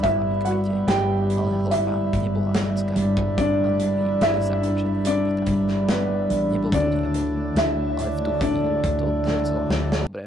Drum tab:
HH |x-x-x-x-x-x-x-x-|x-x-x-x-x-x-x-x-|x-x-x-x-x-x-----|
SD |----o-------o---|----o------oo---|----o-------o-oo|
BD |o---------o----o|o---------o-----|o-------o-o-----|